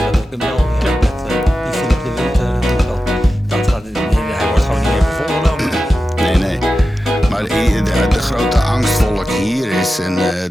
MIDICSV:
0, 0, Header, 1, 6, 480
1, 0, Start_track
1, 0, Key_signature, 4, "major"
1, 0, Tempo, 443459
1, 628, Time_signature, 4, 2, 24, 8
1, 11160, End_track
2, 0, Start_track
2, 0, Title_t, "Upright piano"
2, 0, Program_c, 0, 0
2, 438, Note_on_c, 0, 59, 80
2, 444, Note_on_c, 0, 64, 72
2, 451, Note_on_c, 0, 68, 102
2, 574, Note_off_c, 0, 59, 0
2, 577, Note_off_c, 0, 64, 0
2, 581, Note_off_c, 0, 68, 0
2, 925, Note_on_c, 0, 59, 91
2, 932, Note_on_c, 0, 63, 83
2, 938, Note_on_c, 0, 66, 92
2, 1058, Note_off_c, 0, 59, 0
2, 1061, Note_off_c, 0, 63, 0
2, 1064, Note_off_c, 0, 66, 0
2, 1399, Note_on_c, 0, 59, 96
2, 1404, Note_on_c, 0, 63, 97
2, 1412, Note_on_c, 0, 66, 111
2, 1534, Note_off_c, 0, 59, 0
2, 1537, Note_off_c, 0, 63, 0
2, 1541, Note_off_c, 0, 66, 0
2, 1877, Note_on_c, 0, 59, 87
2, 1883, Note_on_c, 0, 63, 84
2, 1889, Note_on_c, 0, 66, 106
2, 2013, Note_off_c, 0, 59, 0
2, 2016, Note_off_c, 0, 63, 0
2, 2020, Note_off_c, 0, 66, 0
2, 2353, Note_on_c, 0, 59, 88
2, 2360, Note_on_c, 0, 63, 75
2, 2368, Note_on_c, 0, 66, 91
2, 2491, Note_off_c, 0, 59, 0
2, 2495, Note_off_c, 0, 63, 0
2, 2499, Note_off_c, 0, 66, 0
2, 2837, Note_on_c, 0, 59, 94
2, 2841, Note_on_c, 0, 63, 76
2, 2849, Note_on_c, 0, 66, 108
2, 2973, Note_off_c, 0, 59, 0
2, 2975, Note_off_c, 0, 63, 0
2, 2979, Note_off_c, 0, 66, 0
2, 3310, Note_on_c, 0, 59, 102
2, 3315, Note_on_c, 0, 63, 102
2, 3321, Note_on_c, 0, 66, 115
2, 3449, Note_off_c, 0, 59, 0
2, 3452, Note_off_c, 0, 63, 0
2, 3455, Note_off_c, 0, 66, 0
2, 3797, Note_on_c, 0, 59, 86
2, 3802, Note_on_c, 0, 63, 71
2, 3809, Note_on_c, 0, 66, 106
2, 3933, Note_off_c, 0, 59, 0
2, 3935, Note_off_c, 0, 63, 0
2, 3939, Note_off_c, 0, 66, 0
2, 4274, Note_on_c, 0, 59, 83
2, 4278, Note_on_c, 0, 63, 65
2, 4287, Note_on_c, 0, 66, 82
2, 4411, Note_off_c, 0, 59, 0
2, 4413, Note_off_c, 0, 63, 0
2, 4418, Note_off_c, 0, 66, 0
2, 4760, Note_on_c, 0, 59, 93
2, 4765, Note_on_c, 0, 64, 84
2, 4773, Note_on_c, 0, 68, 102
2, 4894, Note_off_c, 0, 59, 0
2, 4897, Note_off_c, 0, 64, 0
2, 4901, Note_off_c, 0, 68, 0
2, 5244, Note_on_c, 0, 59, 102
2, 5247, Note_on_c, 0, 64, 100
2, 5256, Note_on_c, 0, 68, 113
2, 5376, Note_off_c, 0, 59, 0
2, 5378, Note_off_c, 0, 64, 0
2, 5382, Note_off_c, 0, 68, 0
2, 5718, Note_on_c, 0, 59, 81
2, 5725, Note_on_c, 0, 64, 83
2, 5733, Note_on_c, 0, 68, 96
2, 5853, Note_off_c, 0, 59, 0
2, 5857, Note_off_c, 0, 64, 0
2, 5860, Note_off_c, 0, 68, 0
2, 6201, Note_on_c, 0, 59, 73
2, 6209, Note_on_c, 0, 64, 71
2, 6213, Note_on_c, 0, 68, 88
2, 6335, Note_off_c, 0, 59, 0
2, 6339, Note_off_c, 0, 64, 0
2, 6341, Note_off_c, 0, 68, 0
2, 6679, Note_on_c, 0, 59, 83
2, 6686, Note_on_c, 0, 64, 84
2, 6693, Note_on_c, 0, 68, 94
2, 6813, Note_off_c, 0, 59, 0
2, 6817, Note_off_c, 0, 64, 0
2, 6820, Note_off_c, 0, 68, 0
2, 7158, Note_on_c, 0, 59, 103
2, 7162, Note_on_c, 0, 64, 101
2, 7169, Note_on_c, 0, 68, 124
2, 7293, Note_off_c, 0, 59, 0
2, 7295, Note_off_c, 0, 64, 0
2, 7299, Note_off_c, 0, 68, 0
2, 7637, Note_on_c, 0, 59, 95
2, 7639, Note_on_c, 0, 64, 83
2, 7649, Note_on_c, 0, 68, 109
2, 7773, Note_off_c, 0, 59, 0
2, 7774, Note_off_c, 0, 64, 0
2, 7779, Note_off_c, 0, 68, 0
2, 8113, Note_on_c, 0, 59, 80
2, 8118, Note_on_c, 0, 64, 74
2, 8124, Note_on_c, 0, 68, 89
2, 8251, Note_off_c, 0, 59, 0
2, 8253, Note_off_c, 0, 64, 0
2, 8256, Note_off_c, 0, 68, 0
2, 8597, Note_on_c, 0, 59, 94
2, 8603, Note_on_c, 0, 63, 83
2, 8610, Note_on_c, 0, 66, 99
2, 8732, Note_off_c, 0, 59, 0
2, 8735, Note_off_c, 0, 63, 0
2, 8739, Note_off_c, 0, 66, 0
2, 9073, Note_on_c, 0, 59, 107
2, 9078, Note_on_c, 0, 63, 93
2, 9089, Note_on_c, 0, 66, 120
2, 9211, Note_off_c, 0, 59, 0
2, 9213, Note_off_c, 0, 63, 0
2, 9218, Note_off_c, 0, 66, 0
2, 9556, Note_on_c, 0, 59, 82
2, 9563, Note_on_c, 0, 63, 81
2, 9570, Note_on_c, 0, 66, 101
2, 9692, Note_off_c, 0, 59, 0
2, 9696, Note_off_c, 0, 63, 0
2, 9699, Note_off_c, 0, 66, 0
2, 10037, Note_on_c, 0, 59, 85
2, 10045, Note_on_c, 0, 63, 76
2, 10052, Note_on_c, 0, 66, 87
2, 10172, Note_off_c, 0, 59, 0
2, 10176, Note_off_c, 0, 63, 0
2, 10180, Note_off_c, 0, 66, 0
2, 10513, Note_on_c, 0, 59, 91
2, 10520, Note_on_c, 0, 63, 74
2, 10526, Note_on_c, 0, 66, 100
2, 10650, Note_off_c, 0, 59, 0
2, 10653, Note_off_c, 0, 63, 0
2, 10656, Note_off_c, 0, 66, 0
2, 10995, Note_on_c, 0, 59, 93
2, 11000, Note_on_c, 0, 63, 89
2, 11010, Note_on_c, 0, 66, 115
2, 11131, Note_off_c, 0, 59, 0
2, 11133, Note_off_c, 0, 63, 0
2, 11139, Note_off_c, 0, 66, 0
2, 11160, End_track
3, 0, Start_track
3, 0, Title_t, "Clean electric guitar"
3, 0, Program_c, 1, 27
3, 435, Note_on_c, 1, 59, 100
3, 443, Note_on_c, 1, 64, 87
3, 448, Note_on_c, 1, 68, 92
3, 529, Note_off_c, 1, 59, 0
3, 533, Note_off_c, 1, 64, 0
3, 535, Note_off_c, 1, 68, 0
3, 918, Note_on_c, 1, 54, 93
3, 925, Note_on_c, 1, 59, 101
3, 930, Note_on_c, 1, 63, 110
3, 1010, Note_off_c, 1, 54, 0
3, 1013, Note_off_c, 1, 59, 0
3, 1016, Note_off_c, 1, 63, 0
3, 1393, Note_on_c, 1, 54, 79
3, 1401, Note_on_c, 1, 59, 90
3, 1411, Note_on_c, 1, 63, 88
3, 1487, Note_off_c, 1, 54, 0
3, 1491, Note_off_c, 1, 59, 0
3, 1496, Note_off_c, 1, 63, 0
3, 1865, Note_on_c, 1, 54, 84
3, 1876, Note_on_c, 1, 59, 81
3, 1882, Note_on_c, 1, 63, 71
3, 1963, Note_off_c, 1, 54, 0
3, 1969, Note_off_c, 1, 59, 0
3, 1971, Note_off_c, 1, 63, 0
3, 2349, Note_on_c, 1, 54, 86
3, 2360, Note_on_c, 1, 59, 89
3, 2370, Note_on_c, 1, 63, 95
3, 2445, Note_off_c, 1, 54, 0
3, 2450, Note_off_c, 1, 59, 0
3, 2455, Note_off_c, 1, 63, 0
3, 2837, Note_on_c, 1, 54, 83
3, 2845, Note_on_c, 1, 59, 87
3, 2855, Note_on_c, 1, 63, 97
3, 2929, Note_off_c, 1, 54, 0
3, 2933, Note_off_c, 1, 59, 0
3, 2938, Note_off_c, 1, 63, 0
3, 3315, Note_on_c, 1, 54, 91
3, 3324, Note_on_c, 1, 59, 85
3, 3328, Note_on_c, 1, 63, 86
3, 3408, Note_off_c, 1, 54, 0
3, 3412, Note_off_c, 1, 59, 0
3, 3414, Note_off_c, 1, 63, 0
3, 3802, Note_on_c, 1, 54, 90
3, 3811, Note_on_c, 1, 59, 83
3, 3816, Note_on_c, 1, 63, 88
3, 3891, Note_off_c, 1, 54, 0
3, 3896, Note_off_c, 1, 59, 0
3, 3898, Note_off_c, 1, 63, 0
3, 4275, Note_on_c, 1, 54, 84
3, 4283, Note_on_c, 1, 59, 88
3, 4289, Note_on_c, 1, 63, 102
3, 4367, Note_off_c, 1, 54, 0
3, 4371, Note_off_c, 1, 59, 0
3, 4375, Note_off_c, 1, 63, 0
3, 4759, Note_on_c, 1, 59, 82
3, 4768, Note_on_c, 1, 64, 97
3, 4772, Note_on_c, 1, 68, 108
3, 4849, Note_off_c, 1, 59, 0
3, 4854, Note_off_c, 1, 64, 0
3, 4856, Note_off_c, 1, 68, 0
3, 5242, Note_on_c, 1, 59, 80
3, 5250, Note_on_c, 1, 64, 88
3, 5255, Note_on_c, 1, 68, 91
3, 5331, Note_off_c, 1, 59, 0
3, 5335, Note_off_c, 1, 64, 0
3, 5337, Note_off_c, 1, 68, 0
3, 5719, Note_on_c, 1, 59, 72
3, 5731, Note_on_c, 1, 64, 90
3, 5739, Note_on_c, 1, 68, 80
3, 5809, Note_off_c, 1, 59, 0
3, 5816, Note_off_c, 1, 64, 0
3, 5820, Note_off_c, 1, 68, 0
3, 6205, Note_on_c, 1, 59, 87
3, 6211, Note_on_c, 1, 64, 100
3, 6219, Note_on_c, 1, 68, 100
3, 6293, Note_off_c, 1, 59, 0
3, 6295, Note_off_c, 1, 64, 0
3, 6300, Note_off_c, 1, 68, 0
3, 6683, Note_on_c, 1, 59, 91
3, 6692, Note_on_c, 1, 64, 104
3, 6701, Note_on_c, 1, 68, 90
3, 6771, Note_off_c, 1, 59, 0
3, 6776, Note_off_c, 1, 64, 0
3, 6780, Note_off_c, 1, 68, 0
3, 7159, Note_on_c, 1, 59, 85
3, 7173, Note_on_c, 1, 64, 83
3, 7176, Note_on_c, 1, 68, 81
3, 7249, Note_off_c, 1, 59, 0
3, 7256, Note_off_c, 1, 64, 0
3, 7258, Note_off_c, 1, 68, 0
3, 7639, Note_on_c, 1, 59, 81
3, 7646, Note_on_c, 1, 64, 78
3, 7658, Note_on_c, 1, 68, 85
3, 7729, Note_off_c, 1, 59, 0
3, 7733, Note_off_c, 1, 64, 0
3, 7739, Note_off_c, 1, 68, 0
3, 8119, Note_on_c, 1, 59, 84
3, 8125, Note_on_c, 1, 64, 75
3, 8132, Note_on_c, 1, 68, 93
3, 8209, Note_off_c, 1, 59, 0
3, 8212, Note_off_c, 1, 64, 0
3, 8216, Note_off_c, 1, 68, 0
3, 8596, Note_on_c, 1, 54, 100
3, 8604, Note_on_c, 1, 59, 100
3, 8611, Note_on_c, 1, 63, 103
3, 8688, Note_off_c, 1, 54, 0
3, 8691, Note_off_c, 1, 59, 0
3, 8695, Note_off_c, 1, 63, 0
3, 9075, Note_on_c, 1, 54, 80
3, 9086, Note_on_c, 1, 59, 73
3, 9090, Note_on_c, 1, 63, 98
3, 9167, Note_off_c, 1, 54, 0
3, 9172, Note_off_c, 1, 59, 0
3, 9175, Note_off_c, 1, 63, 0
3, 9561, Note_on_c, 1, 54, 74
3, 9570, Note_on_c, 1, 59, 83
3, 9572, Note_on_c, 1, 63, 95
3, 9650, Note_off_c, 1, 54, 0
3, 9654, Note_off_c, 1, 59, 0
3, 9656, Note_off_c, 1, 63, 0
3, 10045, Note_on_c, 1, 54, 80
3, 10053, Note_on_c, 1, 59, 98
3, 10060, Note_on_c, 1, 63, 103
3, 10132, Note_off_c, 1, 54, 0
3, 10136, Note_off_c, 1, 59, 0
3, 10139, Note_off_c, 1, 63, 0
3, 10517, Note_on_c, 1, 54, 101
3, 10530, Note_on_c, 1, 59, 94
3, 10536, Note_on_c, 1, 63, 97
3, 10608, Note_off_c, 1, 54, 0
3, 10614, Note_off_c, 1, 59, 0
3, 10617, Note_off_c, 1, 63, 0
3, 11009, Note_on_c, 1, 54, 73
3, 11013, Note_on_c, 1, 59, 89
3, 11022, Note_on_c, 1, 63, 76
3, 11094, Note_off_c, 1, 54, 0
3, 11096, Note_off_c, 1, 59, 0
3, 11100, Note_off_c, 1, 63, 0
3, 11160, End_track
4, 0, Start_track
4, 0, Title_t, "Trombone"
4, 0, Program_c, 2, 57
4, 443, Note_on_c, 2, 52, 83
4, 526, Note_off_c, 2, 52, 0
4, 617, Note_on_c, 2, 51, 104
4, 1113, Note_on_c, 2, 49, 94
4, 1129, Note_off_c, 2, 51, 0
4, 1387, Note_off_c, 2, 49, 0
4, 1393, Note_on_c, 2, 51, 103
4, 1581, Note_on_c, 2, 52, 103
4, 1597, Note_off_c, 2, 51, 0
4, 1884, Note_on_c, 2, 51, 102
4, 1900, Note_off_c, 2, 52, 0
4, 2361, Note_on_c, 2, 49, 89
4, 2377, Note_off_c, 2, 51, 0
4, 2552, Note_on_c, 2, 47, 94
4, 2569, Note_off_c, 2, 49, 0
4, 2851, Note_on_c, 2, 45, 85
4, 2867, Note_off_c, 2, 47, 0
4, 3041, Note_on_c, 2, 47, 87
4, 3057, Note_off_c, 2, 45, 0
4, 3514, Note_off_c, 2, 47, 0
4, 4284, Note_on_c, 2, 52, 82
4, 4455, Note_off_c, 2, 52, 0
4, 4473, Note_on_c, 2, 51, 111
4, 4951, Note_on_c, 2, 49, 102
4, 4967, Note_off_c, 2, 51, 0
4, 5242, Note_on_c, 2, 51, 101
4, 5258, Note_off_c, 2, 49, 0
4, 5424, Note_on_c, 2, 52, 114
4, 5440, Note_off_c, 2, 51, 0
4, 5728, Note_on_c, 2, 51, 103
4, 5744, Note_off_c, 2, 52, 0
4, 6219, Note_on_c, 2, 49, 87
4, 6235, Note_off_c, 2, 51, 0
4, 6395, Note_off_c, 2, 49, 0
4, 6402, Note_on_c, 2, 47, 87
4, 6707, Note_on_c, 2, 45, 86
4, 6723, Note_off_c, 2, 47, 0
4, 6879, Note_off_c, 2, 45, 0
4, 6890, Note_on_c, 2, 47, 76
4, 7325, Note_off_c, 2, 47, 0
4, 8127, Note_on_c, 2, 52, 95
4, 8324, Note_on_c, 2, 51, 95
4, 8340, Note_off_c, 2, 52, 0
4, 8798, Note_on_c, 2, 49, 88
4, 8814, Note_off_c, 2, 51, 0
4, 9086, Note_on_c, 2, 51, 99
4, 9102, Note_off_c, 2, 49, 0
4, 9263, Note_off_c, 2, 51, 0
4, 9269, Note_on_c, 2, 52, 108
4, 9542, Note_off_c, 2, 52, 0
4, 9558, Note_on_c, 2, 51, 99
4, 10181, Note_off_c, 2, 51, 0
4, 10215, Note_on_c, 2, 51, 91
4, 11160, Note_off_c, 2, 51, 0
4, 11160, End_track
5, 0, Start_track
5, 0, Title_t, "Upright bass"
5, 0, Program_c, 3, 32
5, 157, Note_on_c, 3, 33, 78
5, 403, Note_off_c, 3, 33, 0
5, 449, Note_on_c, 3, 34, 74
5, 604, Note_off_c, 3, 34, 0
5, 635, Note_on_c, 3, 35, 93
5, 1110, Note_off_c, 3, 35, 0
5, 1110, Note_on_c, 3, 30, 97
5, 1517, Note_off_c, 3, 30, 0
5, 1592, Note_on_c, 3, 33, 88
5, 1998, Note_off_c, 3, 33, 0
5, 2065, Note_on_c, 3, 35, 69
5, 2474, Note_off_c, 3, 35, 0
5, 2545, Note_on_c, 3, 35, 98
5, 2954, Note_off_c, 3, 35, 0
5, 3027, Note_on_c, 3, 30, 80
5, 3435, Note_off_c, 3, 30, 0
5, 3509, Note_on_c, 3, 32, 93
5, 3916, Note_off_c, 3, 32, 0
5, 3987, Note_on_c, 3, 33, 85
5, 4237, Note_off_c, 3, 33, 0
5, 4276, Note_on_c, 3, 39, 88
5, 4436, Note_off_c, 3, 39, 0
5, 4467, Note_on_c, 3, 40, 100
5, 4875, Note_off_c, 3, 40, 0
5, 4950, Note_on_c, 3, 35, 80
5, 5356, Note_off_c, 3, 35, 0
5, 5427, Note_on_c, 3, 39, 90
5, 5834, Note_off_c, 3, 39, 0
5, 5905, Note_on_c, 3, 40, 80
5, 6313, Note_off_c, 3, 40, 0
5, 6391, Note_on_c, 3, 40, 114
5, 6797, Note_off_c, 3, 40, 0
5, 6870, Note_on_c, 3, 35, 83
5, 7276, Note_off_c, 3, 35, 0
5, 7355, Note_on_c, 3, 32, 87
5, 7759, Note_off_c, 3, 32, 0
5, 7828, Note_on_c, 3, 33, 95
5, 8078, Note_off_c, 3, 33, 0
5, 8124, Note_on_c, 3, 34, 77
5, 8280, Note_off_c, 3, 34, 0
5, 8304, Note_on_c, 3, 35, 102
5, 8713, Note_off_c, 3, 35, 0
5, 8787, Note_on_c, 3, 33, 93
5, 9195, Note_off_c, 3, 33, 0
5, 9264, Note_on_c, 3, 32, 94
5, 9743, Note_off_c, 3, 32, 0
5, 9743, Note_on_c, 3, 30, 85
5, 9994, Note_off_c, 3, 30, 0
5, 10042, Note_on_c, 3, 34, 91
5, 10199, Note_off_c, 3, 34, 0
5, 11160, End_track
6, 0, Start_track
6, 0, Title_t, "Drums"
6, 148, Note_on_c, 9, 42, 78
6, 150, Note_on_c, 9, 36, 125
6, 155, Note_on_c, 9, 37, 116
6, 256, Note_off_c, 9, 42, 0
6, 258, Note_off_c, 9, 36, 0
6, 264, Note_off_c, 9, 37, 0
6, 447, Note_on_c, 9, 42, 85
6, 555, Note_off_c, 9, 42, 0
6, 632, Note_on_c, 9, 36, 98
6, 633, Note_on_c, 9, 42, 83
6, 740, Note_off_c, 9, 36, 0
6, 741, Note_off_c, 9, 42, 0
6, 935, Note_on_c, 9, 42, 95
6, 1043, Note_off_c, 9, 42, 0
6, 1109, Note_on_c, 9, 36, 116
6, 1110, Note_on_c, 9, 42, 86
6, 1112, Note_on_c, 9, 37, 97
6, 1217, Note_off_c, 9, 36, 0
6, 1218, Note_off_c, 9, 42, 0
6, 1220, Note_off_c, 9, 37, 0
6, 1406, Note_on_c, 9, 42, 82
6, 1514, Note_off_c, 9, 42, 0
6, 1585, Note_on_c, 9, 42, 70
6, 1589, Note_on_c, 9, 36, 127
6, 1693, Note_off_c, 9, 42, 0
6, 1697, Note_off_c, 9, 36, 0
6, 1874, Note_on_c, 9, 42, 104
6, 1982, Note_off_c, 9, 42, 0
6, 2055, Note_on_c, 9, 42, 77
6, 2062, Note_on_c, 9, 36, 117
6, 2063, Note_on_c, 9, 37, 106
6, 2164, Note_off_c, 9, 42, 0
6, 2170, Note_off_c, 9, 36, 0
6, 2171, Note_off_c, 9, 37, 0
6, 2351, Note_on_c, 9, 42, 88
6, 2459, Note_off_c, 9, 42, 0
6, 2538, Note_on_c, 9, 42, 81
6, 2544, Note_on_c, 9, 36, 102
6, 2646, Note_off_c, 9, 42, 0
6, 2652, Note_off_c, 9, 36, 0
6, 2844, Note_on_c, 9, 42, 91
6, 2953, Note_off_c, 9, 42, 0
6, 3024, Note_on_c, 9, 42, 82
6, 3025, Note_on_c, 9, 36, 110
6, 3026, Note_on_c, 9, 37, 114
6, 3132, Note_off_c, 9, 42, 0
6, 3133, Note_off_c, 9, 36, 0
6, 3134, Note_off_c, 9, 37, 0
6, 3324, Note_on_c, 9, 42, 98
6, 3432, Note_off_c, 9, 42, 0
6, 3504, Note_on_c, 9, 42, 72
6, 3508, Note_on_c, 9, 36, 119
6, 3612, Note_off_c, 9, 42, 0
6, 3616, Note_off_c, 9, 36, 0
6, 3798, Note_on_c, 9, 42, 104
6, 3906, Note_off_c, 9, 42, 0
6, 3982, Note_on_c, 9, 42, 76
6, 3983, Note_on_c, 9, 36, 120
6, 3989, Note_on_c, 9, 37, 114
6, 4090, Note_off_c, 9, 42, 0
6, 4091, Note_off_c, 9, 36, 0
6, 4097, Note_off_c, 9, 37, 0
6, 4276, Note_on_c, 9, 42, 79
6, 4284, Note_on_c, 9, 37, 62
6, 4384, Note_off_c, 9, 42, 0
6, 4392, Note_off_c, 9, 37, 0
6, 4463, Note_on_c, 9, 42, 82
6, 4465, Note_on_c, 9, 36, 106
6, 4572, Note_off_c, 9, 42, 0
6, 4573, Note_off_c, 9, 36, 0
6, 4762, Note_on_c, 9, 42, 94
6, 4870, Note_off_c, 9, 42, 0
6, 4945, Note_on_c, 9, 36, 111
6, 4948, Note_on_c, 9, 42, 80
6, 4950, Note_on_c, 9, 37, 92
6, 5053, Note_off_c, 9, 36, 0
6, 5056, Note_off_c, 9, 42, 0
6, 5058, Note_off_c, 9, 37, 0
6, 5243, Note_on_c, 9, 42, 90
6, 5352, Note_off_c, 9, 42, 0
6, 5420, Note_on_c, 9, 42, 78
6, 5427, Note_on_c, 9, 36, 127
6, 5528, Note_off_c, 9, 42, 0
6, 5535, Note_off_c, 9, 36, 0
6, 5713, Note_on_c, 9, 42, 94
6, 5822, Note_off_c, 9, 42, 0
6, 5897, Note_on_c, 9, 42, 76
6, 5903, Note_on_c, 9, 36, 127
6, 5904, Note_on_c, 9, 37, 121
6, 6005, Note_off_c, 9, 42, 0
6, 6012, Note_off_c, 9, 36, 0
6, 6012, Note_off_c, 9, 37, 0
6, 6197, Note_on_c, 9, 42, 92
6, 6305, Note_off_c, 9, 42, 0
6, 6389, Note_on_c, 9, 36, 102
6, 6389, Note_on_c, 9, 42, 84
6, 6497, Note_off_c, 9, 36, 0
6, 6497, Note_off_c, 9, 42, 0
6, 6692, Note_on_c, 9, 42, 88
6, 6800, Note_off_c, 9, 42, 0
6, 6868, Note_on_c, 9, 36, 108
6, 6872, Note_on_c, 9, 42, 85
6, 6874, Note_on_c, 9, 37, 94
6, 6977, Note_off_c, 9, 36, 0
6, 6980, Note_off_c, 9, 42, 0
6, 6982, Note_off_c, 9, 37, 0
6, 7172, Note_on_c, 9, 42, 86
6, 7281, Note_off_c, 9, 42, 0
6, 7348, Note_on_c, 9, 42, 72
6, 7351, Note_on_c, 9, 36, 121
6, 7456, Note_off_c, 9, 42, 0
6, 7459, Note_off_c, 9, 36, 0
6, 7643, Note_on_c, 9, 42, 99
6, 7751, Note_off_c, 9, 42, 0
6, 7824, Note_on_c, 9, 42, 78
6, 7825, Note_on_c, 9, 36, 118
6, 7832, Note_on_c, 9, 37, 116
6, 7932, Note_off_c, 9, 42, 0
6, 7934, Note_off_c, 9, 36, 0
6, 7940, Note_off_c, 9, 37, 0
6, 8118, Note_on_c, 9, 42, 80
6, 8226, Note_off_c, 9, 42, 0
6, 8302, Note_on_c, 9, 42, 82
6, 8305, Note_on_c, 9, 36, 103
6, 8410, Note_off_c, 9, 42, 0
6, 8413, Note_off_c, 9, 36, 0
6, 8598, Note_on_c, 9, 42, 95
6, 8707, Note_off_c, 9, 42, 0
6, 8782, Note_on_c, 9, 42, 85
6, 8783, Note_on_c, 9, 36, 110
6, 8783, Note_on_c, 9, 37, 105
6, 8890, Note_off_c, 9, 42, 0
6, 8892, Note_off_c, 9, 36, 0
6, 8892, Note_off_c, 9, 37, 0
6, 9081, Note_on_c, 9, 42, 94
6, 9189, Note_off_c, 9, 42, 0
6, 9254, Note_on_c, 9, 42, 78
6, 9264, Note_on_c, 9, 36, 125
6, 9362, Note_off_c, 9, 42, 0
6, 9372, Note_off_c, 9, 36, 0
6, 9554, Note_on_c, 9, 42, 108
6, 9662, Note_off_c, 9, 42, 0
6, 9739, Note_on_c, 9, 42, 76
6, 9742, Note_on_c, 9, 36, 123
6, 9747, Note_on_c, 9, 37, 110
6, 9847, Note_off_c, 9, 42, 0
6, 9851, Note_off_c, 9, 36, 0
6, 9855, Note_off_c, 9, 37, 0
6, 10035, Note_on_c, 9, 42, 78
6, 10143, Note_off_c, 9, 42, 0
6, 11160, End_track
0, 0, End_of_file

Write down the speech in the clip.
dat ook in België Ja. had met eh, die Philippe de Winter eh, toestel. Dat gaat, hij wordt gewoon niet meer voor volgenomen. Nee, nee. Maar i- de, de grote angstvolk hier is en, eh,